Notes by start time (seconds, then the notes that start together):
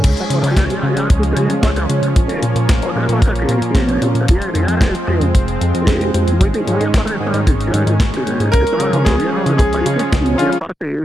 0.04 C#2 F3 G#3 C#4, kick, closed hi-hat, crash
0.17 closed hi-hat
0.30 C#3, closed hi-hat
0.43 C#3, closed hi-hat
0.56 C#2, kick, snare, closed hi-hat
0.70 closed hi-hat
0.83 C#3
0.96 C#3, closed hi-hat
1.10 C#2, kick, closed hi-hat
1.23 closed hi-hat
1.36 C#3, closed hi-hat
1.50 C#3, closed hi-hat
1.63 C#2 G#3 C#4 F4 C#5, kick, snare, closed hi-hat
1.76 closed hi-hat
1.89 C#3 G#3 C#4 F4 C#5, closed hi-hat
2.03 C#3, closed hi-hat
2.16 A#1 A#3, kick, closed hi-hat
2.29 closed hi-hat
2.42 A#2, closed hi-hat
2.56 A#2, closed hi-hat
2.69 A#1, kick, snare, closed hi-hat
2.82 closed hi-hat
2.96 A#2
3.09 A#2, closed hi-hat
3.22 A#1, kick, closed hi-hat
3.35 closed hi-hat
3.48 A#2, closed hi-hat
3.62 A#2, closed hi-hat
3.75 A#1 A#3 C#4 F4 C#5, kick, snare, closed hi-hat
3.89 closed hi-hat
4.02 A#2 A#3 C#4 F4 C#5, closed hi-hat
4.15 A#2, closed hi-hat
4.28 F1 G#3 C4, kick, closed hi-hat
4.42 closed hi-hat
4.55 F2, closed hi-hat
4.68 F2, closed hi-hat
4.81 F1, kick, snare, closed hi-hat
4.95 closed hi-hat
5.08 F2
5.21 F2, closed hi-hat
5.35 F1, kick, closed hi-hat
5.48 closed hi-hat
5.61 F2, closed hi-hat
5.74 F2, closed hi-hat
5.87 F1 G#3 C4 F4 C5, kick, snare, closed hi-hat
6.01 closed hi-hat
6.14 F2 G#3 C4 F4 C5, closed hi-hat
6.27 F2, closed hi-hat
6.41 G#1 D#3 C#4, kick, closed hi-hat
6.54 closed hi-hat
6.67 G#2, closed hi-hat
6.80 G#2, closed hi-hat
6.94 G#1, kick, snare, closed hi-hat
7.07 closed hi-hat
7.20 G#2
7.34 G#2, closed hi-hat
7.47 G#1, kick, closed hi-hat
7.61 closed hi-hat
7.73 G#2, closed hi-hat
7.87 G#2, closed hi-hat
8.00 G#1, kick, snare, closed hi-hat
8.14 snare, closed hi-hat
8.27 G#2, closed hi-hat
8.40 G#2, closed hi-hat
8.52 C#2 F3 G#3 A#4, kick, closed hi-hat
8.67 closed hi-hat
8.80 C#3, closed hi-hat
8.93 C#3, closed hi-hat
9.05 C#2 G#4, kick, snare, closed hi-hat
9.20 closed hi-hat
9.33 C#3
9.46 C#3, closed hi-hat
9.58 C#2 G#4, kick, closed hi-hat
9.73 closed hi-hat
9.86 C#3, closed hi-hat
9.99 C#3, closed hi-hat
10.12 C#2 G#3 C#4 F4 C#5, kick, snare, closed hi-hat
10.26 closed hi-hat
10.38 C#3 G#3 C#4 F4 C#5, closed hi-hat
10.52 C#3, closed hi-hat